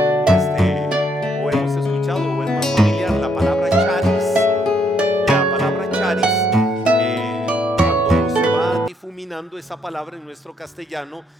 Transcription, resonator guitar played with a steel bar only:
0, 0, Header, 1, 2, 480
1, 0, Start_track
1, 0, Key_signature, 3, "major"
1, 0, Tempo, 626305
1, 1172, Time_signature, 4, 2, 24, 8
1, 6805, End_track
2, 0, Start_track
2, 0, Title_t, "Resonator guitar played with a steel bar"
2, 0, Program_c, 0, 25
2, 0, Note_on_c, 0, 74, 85
2, 189, Note_off_c, 0, 74, 0
2, 205, Note_on_c, 0, 76, 91
2, 701, Note_on_c, 0, 74, 68
2, 703, Note_off_c, 0, 76, 0
2, 1032, Note_off_c, 0, 74, 0
2, 2849, Note_on_c, 0, 78, 89
2, 3224, Note_off_c, 0, 78, 0
2, 3224, Note_on_c, 0, 76, 89
2, 3336, Note_off_c, 0, 76, 0
2, 3339, Note_on_c, 0, 76, 82
2, 3785, Note_off_c, 0, 76, 0
2, 3824, Note_on_c, 0, 74, 84
2, 4058, Note_off_c, 0, 74, 0
2, 4061, Note_on_c, 0, 73, 83
2, 4548, Note_on_c, 0, 71, 73
2, 4551, Note_off_c, 0, 73, 0
2, 4775, Note_on_c, 0, 78, 91
2, 4787, Note_off_c, 0, 71, 0
2, 5257, Note_off_c, 0, 78, 0
2, 5260, Note_on_c, 0, 76, 85
2, 5731, Note_off_c, 0, 76, 0
2, 5734, Note_on_c, 0, 74, 76
2, 5966, Note_off_c, 0, 74, 0
2, 5969, Note_on_c, 0, 73, 80
2, 6402, Note_on_c, 0, 69, 62
2, 6410, Note_off_c, 0, 73, 0
2, 6454, Note_off_c, 0, 69, 0
2, 6464, Note_on_c, 0, 71, 75
2, 6793, Note_off_c, 0, 71, 0
2, 6805, End_track
0, 0, End_of_file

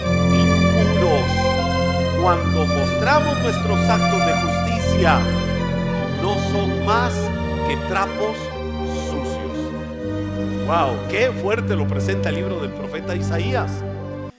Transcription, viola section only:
0, 0, Header, 1, 2, 480
1, 0, Start_track
1, 0, Tempo, 779221
1, 29, Time_signature, 12, 3, 24, 8
1, 1468, Tempo, 803213
1, 3868, Tempo, 848656
1, 4828, Tempo, 910470
1, 5308, Tempo, 975610
1, 5788, Tempo, 1023891
1, 6748, Tempo, 980392
1, 7859, End_track
2, 0, Start_track
2, 0, Title_t, "Viola section"
2, 0, Program_c, 0, 48
2, 24, Note_on_c, 0, 74, 99
2, 496, Note_off_c, 0, 74, 0
2, 498, Note_on_c, 0, 72, 102
2, 1463, Note_off_c, 0, 72, 0
2, 1468, Note_on_c, 0, 74, 96
2, 1944, Note_on_c, 0, 75, 83
2, 1950, Note_off_c, 0, 74, 0
2, 2188, Note_on_c, 0, 74, 99
2, 2189, Note_off_c, 0, 75, 0
2, 2896, Note_off_c, 0, 74, 0
2, 2909, Note_on_c, 0, 72, 91
2, 3376, Note_off_c, 0, 72, 0
2, 3386, Note_on_c, 0, 71, 74
2, 3625, Note_off_c, 0, 71, 0
2, 3633, Note_on_c, 0, 67, 79
2, 4107, Note_off_c, 0, 67, 0
2, 4120, Note_on_c, 0, 68, 73
2, 4346, Note_off_c, 0, 68, 0
2, 4349, Note_on_c, 0, 70, 74
2, 4832, Note_off_c, 0, 70, 0
2, 4836, Note_on_c, 0, 72, 66
2, 5067, Note_on_c, 0, 67, 76
2, 5069, Note_off_c, 0, 72, 0
2, 5543, Note_off_c, 0, 67, 0
2, 5552, Note_on_c, 0, 63, 64
2, 5786, Note_off_c, 0, 63, 0
2, 5792, Note_on_c, 0, 63, 76
2, 6500, Note_off_c, 0, 63, 0
2, 6516, Note_on_c, 0, 62, 55
2, 7859, Note_off_c, 0, 62, 0
2, 7859, End_track
0, 0, End_of_file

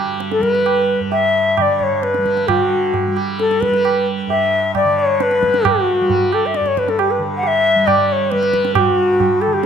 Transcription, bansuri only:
0, 0, Header, 1, 2, 480
1, 0, Start_track
1, 0, Tempo, 455235
1, 2622, Time_signature, 7, 2, 24, 8
1, 5484, Tempo, 443131
1, 10311, End_track
2, 0, Start_track
2, 0, Title_t, "Bansuri"
2, 0, Program_c, 0, 73
2, 331, Note_on_c, 0, 69, 81
2, 442, Note_on_c, 0, 71, 93
2, 458, Note_off_c, 0, 69, 0
2, 1052, Note_off_c, 0, 71, 0
2, 1177, Note_on_c, 0, 76, 92
2, 1659, Note_off_c, 0, 76, 0
2, 1659, Note_on_c, 0, 76, 80
2, 1704, Note_on_c, 0, 74, 87
2, 1715, Note_off_c, 0, 76, 0
2, 1886, Note_off_c, 0, 74, 0
2, 1886, Note_on_c, 0, 74, 70
2, 1934, Note_on_c, 0, 73, 76
2, 1944, Note_off_c, 0, 74, 0
2, 2140, Note_on_c, 0, 71, 74
2, 2156, Note_off_c, 0, 73, 0
2, 2615, Note_on_c, 0, 66, 71
2, 2631, Note_off_c, 0, 71, 0
2, 3338, Note_off_c, 0, 66, 0
2, 3578, Note_on_c, 0, 69, 79
2, 3807, Note_on_c, 0, 71, 93
2, 3823, Note_off_c, 0, 69, 0
2, 4290, Note_off_c, 0, 71, 0
2, 4532, Note_on_c, 0, 76, 90
2, 4975, Note_off_c, 0, 76, 0
2, 5014, Note_on_c, 0, 74, 93
2, 5259, Note_on_c, 0, 73, 84
2, 5275, Note_off_c, 0, 74, 0
2, 5504, Note_on_c, 0, 71, 86
2, 5520, Note_off_c, 0, 73, 0
2, 5990, Note_on_c, 0, 66, 85
2, 6006, Note_off_c, 0, 71, 0
2, 6715, Note_on_c, 0, 69, 73
2, 6731, Note_off_c, 0, 66, 0
2, 6849, Note_on_c, 0, 76, 78
2, 6865, Note_off_c, 0, 69, 0
2, 6960, Note_on_c, 0, 74, 79
2, 6977, Note_off_c, 0, 76, 0
2, 7078, Note_on_c, 0, 73, 78
2, 7094, Note_off_c, 0, 74, 0
2, 7199, Note_on_c, 0, 71, 73
2, 7215, Note_off_c, 0, 73, 0
2, 7316, Note_on_c, 0, 69, 71
2, 7333, Note_off_c, 0, 71, 0
2, 7428, Note_on_c, 0, 67, 67
2, 7445, Note_off_c, 0, 69, 0
2, 7549, Note_on_c, 0, 71, 68
2, 7565, Note_off_c, 0, 67, 0
2, 7665, Note_off_c, 0, 71, 0
2, 7833, Note_on_c, 0, 78, 71
2, 7905, Note_off_c, 0, 78, 0
2, 7905, Note_on_c, 0, 78, 96
2, 7945, Note_on_c, 0, 76, 104
2, 7955, Note_off_c, 0, 78, 0
2, 8374, Note_on_c, 0, 74, 95
2, 8391, Note_off_c, 0, 76, 0
2, 8611, Note_off_c, 0, 74, 0
2, 8611, Note_on_c, 0, 74, 78
2, 8648, Note_on_c, 0, 73, 84
2, 8659, Note_off_c, 0, 74, 0
2, 8851, Note_on_c, 0, 71, 88
2, 8868, Note_off_c, 0, 73, 0
2, 9320, Note_off_c, 0, 71, 0
2, 9326, Note_on_c, 0, 67, 81
2, 9367, Note_on_c, 0, 66, 88
2, 9378, Note_off_c, 0, 67, 0
2, 10046, Note_on_c, 0, 69, 75
2, 10062, Note_off_c, 0, 66, 0
2, 10176, Note_on_c, 0, 67, 73
2, 10192, Note_off_c, 0, 69, 0
2, 10311, Note_off_c, 0, 67, 0
2, 10311, End_track
0, 0, End_of_file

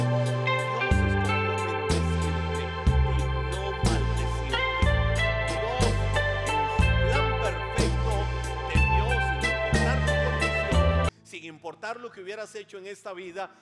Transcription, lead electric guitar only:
0, 0, Header, 1, 2, 480
1, 0, Start_track
1, 0, Key_signature, 0, "minor"
1, 0, Tempo, 653595
1, 2111, Time_signature, 12, 3, 24, 8
1, 8143, End_track
2, 0, Start_track
2, 0, Title_t, "Lead electric guitar"
2, 0, Program_c, 0, 29
2, 0, Note_on_c, 0, 74, 80
2, 297, Note_off_c, 0, 74, 0
2, 346, Note_on_c, 0, 72, 64
2, 562, Note_off_c, 0, 72, 0
2, 594, Note_on_c, 0, 67, 59
2, 923, Note_off_c, 0, 67, 0
2, 947, Note_on_c, 0, 69, 70
2, 2339, Note_off_c, 0, 69, 0
2, 3330, Note_on_c, 0, 72, 76
2, 3553, Note_off_c, 0, 72, 0
2, 3568, Note_on_c, 0, 74, 65
2, 3792, Note_off_c, 0, 74, 0
2, 3811, Note_on_c, 0, 76, 76
2, 4499, Note_off_c, 0, 76, 0
2, 4525, Note_on_c, 0, 74, 61
2, 4751, Note_off_c, 0, 74, 0
2, 4764, Note_on_c, 0, 69, 80
2, 4990, Note_off_c, 0, 69, 0
2, 5008, Note_on_c, 0, 72, 68
2, 5232, Note_off_c, 0, 72, 0
2, 5250, Note_on_c, 0, 69, 72
2, 5474, Note_off_c, 0, 69, 0
2, 6443, Note_on_c, 0, 81, 77
2, 6670, Note_off_c, 0, 81, 0
2, 6692, Note_on_c, 0, 79, 65
2, 6914, Note_off_c, 0, 79, 0
2, 6931, Note_on_c, 0, 76, 68
2, 7153, Note_off_c, 0, 76, 0
2, 7156, Note_on_c, 0, 75, 72
2, 7386, Note_off_c, 0, 75, 0
2, 7399, Note_on_c, 0, 74, 71
2, 7628, Note_off_c, 0, 74, 0
2, 7648, Note_on_c, 0, 76, 74
2, 7872, Note_off_c, 0, 76, 0
2, 7891, Note_on_c, 0, 74, 64
2, 8114, Note_off_c, 0, 74, 0
2, 8143, End_track
0, 0, End_of_file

